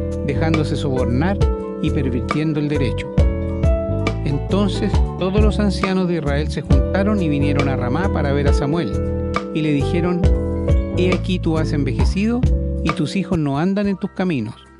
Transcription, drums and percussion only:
0.12 shaker soft
0.54 cross-stick loud
0.54 closed hi-hat medium
0.98 shaker medium
1.41 kick medium
1.41 closed hi-hat medium
1.88 shaker soft
2.29 cross-stick loud
2.29 closed hi-hat medium
2.74 shaker soft
3.18 kick loud
3.18 closed hi-hat medium
3.63 kick medium
3.63 shaker soft
4.07 cross-stick loud
4.07 closed hi-hat medium
4.50 shaker medium
4.93 kick medium
4.93 closed hi-hat medium
5.38 kick medium
5.38 shaker soft
5.82 cross-stick loud
5.82 closed hi-hat medium
6.27 shaker soft
6.71 kick loud
6.71 closed hi-hat medium
7.18 shaker soft
7.59 cross-stick loud
7.59 closed hi-hat medium
8.04 shaker medium
8.46 kick medium
8.46 closed hi-hat medium
8.93 shaker soft
9.34 cross-stick loud
9.34 closed hi-hat medium
9.80 shaker soft
10.24 kick loud
10.24 closed hi-hat medium
10.69 kick medium
10.69 shaker soft
11.12 cross-stick loud
11.12 closed hi-hat medium
11.56 shaker medium
11.99 kick medium
11.99 closed hi-hat medium
12.43 kick medium
12.43 closed hi-hat soft
12.43 shaker soft
12.87 cross-stick loud
12.87 closed hi-hat medium
13.32 shaker soft

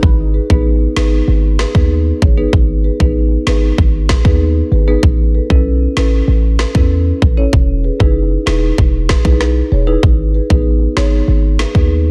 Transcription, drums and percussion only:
0.03 kick loud
0.50 kick medium
0.96 cross-stick medium
0.96 snare loud
1.59 cross-stick medium
1.59 snare loud
1.75 kick medium
2.22 kick loud
2.53 kick loud
3.00 kick medium
3.47 cross-stick medium
3.47 snare loud
3.78 kick medium
4.09 kick medium
4.09 cross-stick medium
4.09 snare loud
4.25 kick medium
5.03 kick loud
5.50 kick medium
5.97 cross-stick medium
5.97 snare loud
6.59 cross-stick medium
6.59 snare loud
6.75 kick medium
7.22 kick loud
7.53 kick loud
8.00 kick medium
8.47 cross-stick medium
8.47 snare loud
8.78 kick medium
9.09 kick medium
9.09 cross-stick medium
9.09 snare loud
9.25 kick medium
9.41 cross-stick medium
9.41 snare medium
10.03 kick loud
10.50 kick medium
10.97 cross-stick medium
10.97 snare loud
11.59 cross-stick medium
11.59 snare loud
11.75 kick medium

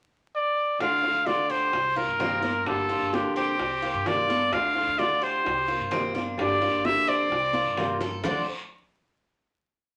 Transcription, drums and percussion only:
0.80 high bongo medium
0.80 high conga soft
0.80 long guiro medium
1.04 high bongo soft
1.04 high conga soft
1.26 high bongo medium
1.26 high conga medium
1.26 short guiro medium
1.50 high conga soft
1.50 short guiro medium
1.73 high bongo medium
1.73 high conga soft
1.73 long guiro medium
1.97 high bongo soft
1.97 high conga soft
2.20 high bongo medium
2.20 low bongo medium
2.20 high conga soft
2.20 short guiro medium
2.43 high bongo soft
2.43 high conga medium
2.43 short guiro medium
2.66 high bongo medium
2.66 high conga soft
2.66 long guiro medium
2.89 high bongo soft
2.89 high conga soft
3.13 high bongo medium
3.13 high conga medium
3.13 short guiro medium
3.36 high bongo soft
3.36 high conga soft
3.36 short guiro medium
3.59 high bongo medium
3.59 high conga soft
3.59 long guiro medium
3.83 high conga soft
4.05 high bongo medium
4.05 low bongo medium
4.05 high conga soft
4.05 short guiro medium
4.28 high bongo soft
4.28 high conga medium
4.28 short guiro medium
4.53 high bongo medium
4.53 long guiro medium
4.76 high bongo soft
4.76 high conga soft
4.99 high bongo medium
4.99 high conga medium
4.99 short guiro medium
5.22 high conga soft
5.22 short guiro medium
5.45 high bongo medium
5.45 high conga soft
5.45 long guiro medium
5.70 high bongo soft
5.70 high conga soft
5.91 high bongo medium
5.91 low bongo medium
5.91 high conga soft
5.91 short guiro medium
6.15 high bongo soft
6.15 high conga medium
6.15 short guiro medium
6.38 high bongo medium
6.38 long guiro medium
6.62 high bongo soft
6.62 high conga soft
6.85 high bongo medium
6.85 high conga medium
6.85 short guiro medium
7.08 high bongo soft
7.08 high conga soft
7.08 short guiro medium
7.31 high bongo medium
7.31 high conga soft
7.31 long guiro medium
7.53 high conga medium
7.77 high bongo medium
7.77 low bongo medium
7.77 short guiro medium
8.00 high bongo medium
8.00 low conga medium
8.00 short guiro medium
8.23 low bongo loud
8.23 low conga loud
8.23 long guiro medium

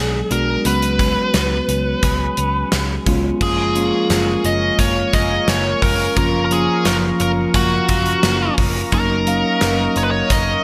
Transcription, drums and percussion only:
0.31 closed hi-hat medium
0.65 closed hi-hat medium
0.82 closed hi-hat medium
0.99 kick medium
0.99 closed hi-hat medium
1.34 snare loud
1.34 closed hi-hat medium
1.69 closed hi-hat medium
2.03 kick medium
2.03 closed hi-hat medium
2.37 closed hi-hat medium
2.72 snare loud
2.72 closed hi-hat medium
3.06 kick medium
3.06 closed hi-hat medium
3.41 kick loud
3.41 crash medium
3.76 closed hi-hat medium
4.10 snare medium
4.10 closed hi-hat medium
4.44 closed hi-hat medium
4.79 kick medium
4.79 closed hi-hat medium
5.13 kick medium
5.13 closed hi-hat medium
5.48 snare loud
5.48 closed hi-hat medium
5.82 kick medium
5.82 open hi-hat medium
6.17 kick loud
6.17 closed hi-hat medium
6.51 closed hi-hat medium
6.85 snare loud
6.85 closed hi-hat medium
7.20 closed hi-hat medium
7.54 kick medium
7.54 closed hi-hat medium
7.89 kick medium
7.89 closed hi-hat medium
8.06 closed hi-hat medium
8.23 snare loud
8.23 closed hi-hat medium
8.58 kick medium
8.58 open hi-hat medium
8.92 kick loud
8.92 closed hi-hat medium
9.27 closed hi-hat medium
9.61 snare loud
9.61 closed hi-hat medium
9.96 closed hi-hat medium
10.30 kick loud
10.30 closed hi-hat medium

